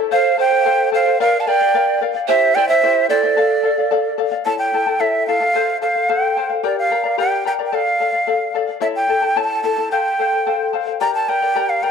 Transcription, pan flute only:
0.12 C5
0.38 C5
0.94 C5
1.20 A#4
1.40 F5
1.47 D5
2.28 C5
2.55 D5
2.69 C5
3.09 A4

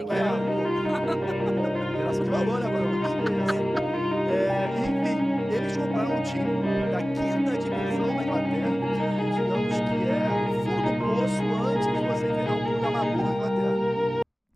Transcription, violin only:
0.11 G3
0.29 A#3
0.48 D#4
0.65 F4
0.85 D#4
1.04 A#3
1.23 G3
1.40 A#3
1.58 D#4
1.76 F4
1.94 D#4
2.10 A#3
2.28 G3
2.46 A#3
2.65 D#4
2.84 F4
3.02 D#4
3.19 A#3
3.38 G3
3.57 A#3
3.75 D#4
3.94 F4
4.11 D#4
4.30 A#3
4.48 G3
4.66 A#3
4.84 C#4
5.03 D#4
5.20 C#4
5.38 A#3
5.54 G3
5.75 A#3
5.91 C#4
6.10 D#4
6.27 C#4
6.45 A#3
6.65 G3
6.82 A#3
7.00 C#4
7.17 D#4
7.36 C#4
7.54 A#3
7.72 G3
7.91 A#3
8.08 C#4
8.28 D#4
8.45 C#4
8.63 A#3
8.81 A#3
9.00 D#4
9.19 G#4
9.37 A#4
9.55 G#4
9.71 D#4
9.91 A#3
10.09 D#4
10.29 G#4
10.46 A#4
10.66 G#4
10.84 D#4
11.01 A#3
11.20 D#4
11.40 G#4
11.58 A#4
11.76 G#4
11.94 D#4
12.12 A#3
12.30 D#4
12.47 G#4
12.65 A#4
12.84 G#4
13.03 D#4
13.22 A#4

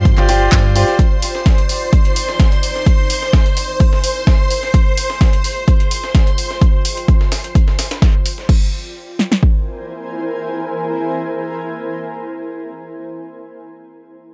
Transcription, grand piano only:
0.18 F4 G4 C5 D5 G5
0.29 F4 G4 C5 D5 G5
0.76 F4 G4 C5 D5 G5

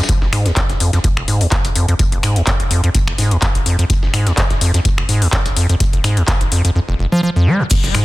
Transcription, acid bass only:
0.09 F2
0.22 F1
0.33 G#2
0.46 D#2
0.56 F2
0.69 F1
0.80 F2
0.93 F2
1.04 F2
1.17 F1
1.28 G#2
1.41 D#2
1.52 F2
1.65 F1
1.76 F2
1.88 F2
1.99 F2
2.12 F1
2.23 G#2
2.36 D#2
2.47 F2
2.60 F1
2.71 F2
2.84 F2
2.95 F2
3.08 F1
3.18 G#2
3.31 D#2
3.42 F2
3.55 F1
3.66 F2
3.79 F2
3.90 F2
4.03 F1
4.14 G#2
4.27 D#2
4.37 F2
4.50 F1
4.61 F2
4.74 F2
4.85 F2
4.98 F1
5.09 G#2
5.22 D#2
5.33 F2
5.46 F1
5.56 F2
5.69 F2
5.80 F2
5.93 F1
6.04 G#2
6.17 D#2
6.28 F2
6.41 F1
6.52 F2
6.65 F2
6.76 F2
6.89 F1
6.99 F1
7.12 F3
7.23 F3
7.36 F2
7.47 G#3
7.60 F2
7.71 F2
7.84 F1
7.95 G#2

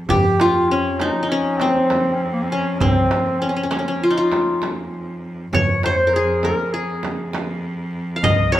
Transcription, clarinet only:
0.09 G4
0.40 F4
0.69 C#4
0.99 D#4
1.29 C#4
1.58 C4
2.13 C#4
2.23 C4
2.33 A#3
2.42 C4
2.50 C#4
2.80 C4
3.40 C#4
4.02 F4
4.15 F4
4.24 D#4
4.33 F4
5.53 C#5
5.84 C5
5.91 C#5
5.97 C5
6.13 G#4
6.44 A#4
6.73 G#4
8.23 D#5
8.53 C#5

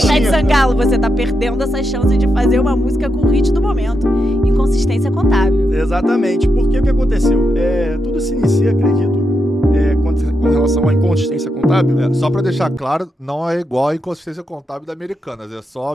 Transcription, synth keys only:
Already playing: D5 G5
0.03 G#3 C4 D#4 G4
0.83 G#3 C4 D#4 G4
2.03 G#3 C4 D#4 G4
2.43 A#3 B3 D#4 F#4
3.23 A#3 D4 F4 G4
4.03 A#3 D4 F4 G4
5.23 A#3 D4 F4 G4
6.03 A#3 D4 F4 G4
7.23 A#3 D4 F4 A#4
8.43 A#3 D4 F4 G4
8.83 B3 D4 F4 G4
9.63 A#3 D4 D#4 G4
10.43 A#3 D4 D#4 A#4
11.63 A#3 D4 D#4 F4

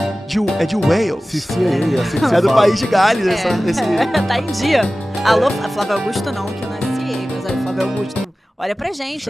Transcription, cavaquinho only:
0.48 D5 F5 G5
0.83 D5 F5 G5
1.49 A#4 D5 F5 A5
1.67 D5 F5 A5
1.81 A#4 D5 F5 A5
1.97 A#4 D5 F5 A5
2.47 A#4 D5 F5 A5
2.63 D5 F5 A5
2.83 A#4 D5 F5 A5
3.15 A#4 D5 F5 A5
3.30 A#4 D5 F5 A5
3.67 D5 F5 A5
3.81 A#4 D5 F5 A5
3.96 D5 F5 A5
4.15 D4 G4 B4 F5
4.33 G4 B4 F5
4.47 D4 G4 B4 F5
4.62 D4 G4 B4 F5
5.14 D4 G4 B4 F5
5.28 G4 B4 F5
5.48 D4 G4 B4 F5
5.80 D4 G4 B4 F5
5.96 D4 G4 B4 F5
6.33 G4 B4 F5
6.47 D4 G4 B4 F5
6.63 G4 B4 F5
6.82 D#4 A#4 C5 D#5
6.99 A#4 C5 D#5
7.14 D#4 A#4 C5 D#5
7.30 D#4 A#4 C5 D#5
7.80 D#4 A#4 C5 D#5
7.95 A#4 C5 D#5
8.15 D#4 A#4 C5 D#5

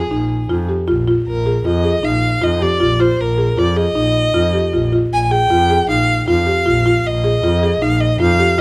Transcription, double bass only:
0.12 A#1
0.50 F2
0.88 A#1
1.27 A#1
1.65 F2
2.04 A#1
2.42 F2
2.81 A#1
3.20 A#1
3.58 F2
3.96 A#1
4.35 F2
4.73 A#1
5.12 A#1
5.50 F2
5.89 A#1
6.28 F2
6.66 A#1
7.05 A#1
7.43 F2
7.82 A#1
8.20 F2
8.57 A#1

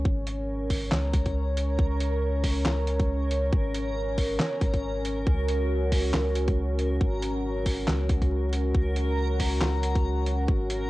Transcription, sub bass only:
0.05 G#1
0.92 C#2
1.79 C#2
2.66 C#2
3.53 G#1
4.61 G#1
5.27 C#2
6.14 C#2
7.01 G#1
7.88 C#2
8.75 C#2
9.61 C#2
10.48 G#1

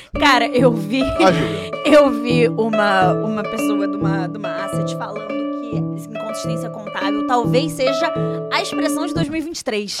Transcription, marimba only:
0.16 D4
1.30 A4
1.87 D4
3.01 A4
3.59 D4
4.73 C5
5.30 D4
6.44 C5
7.01 D4
8.15 A4
8.72 D4

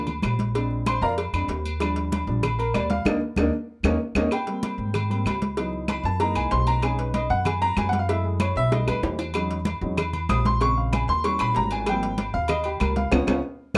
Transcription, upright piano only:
0.55 G#3 C4 D4
0.87 C5 C6
1.02 A#4 D5 F5 A#5
1.34 G#3 C4 D4
1.80 F3 G3 D4
2.27 F3 G3 D4
2.59 A#4
2.74 D5
2.90 F5
3.06 A#3 D4 D#4
3.38 A#3 D4 D#4
3.85 A#3 C#4 D#4
4.16 A#3 C#4 D#4
4.33 G5
4.47 G3 A#3 C4
5.10 G3 A#3 C4
5.57 E3 F#3 B3 D#4
5.90 B5
6.05 A5
6.20 E3 G#3 A#3 D#4 A#5
6.36 G#5
6.51 C6
6.67 A#5
6.82 G#3 C#4 D#4 G#5
6.99 B4
7.15 D#5
7.30 F#5
7.46 G#5
7.62 A#5
7.78 G#5
7.89 F#5
7.99 F5
8.08 G#3 A3 E4 E5
8.25 G#4
8.41 C#5
8.57 E5
8.72 G3 A3 D#4 D#5
8.88 B4
9.34 F#3 G#3 C#4 D#4
9.82 F#3 G#3 C#4 D#4
10.30 D#6
10.46 C6
10.60 C#3 G#3 C4 C#6
10.78 F5
10.94 G#5
11.09 C6
11.24 E3 G3 C#4 C#6
11.41 B5
11.56 A#5
11.72 G#5
11.88 F3 G3 A#3 C4 G5
12.34 F5
12.49 D#5
12.65 G4
12.80 A#4
12.97 F5
13.11 B3 C#4 F4
13.27 B3 C#4 F4

